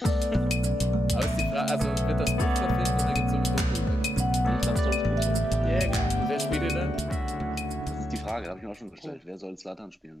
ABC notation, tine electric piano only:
X:1
M:4/4
L:1/8
Q:"Swing 16ths" 1/4=102
K:Bm
V:1 name="Tine electric piano"
[B,Ad]6 [B,Ac]2 | [B,Acd] z6 [B,Acd] | [A,GBd]6 [C,D,Ff]2 | [D,CFe] z6 [D,CFe] |]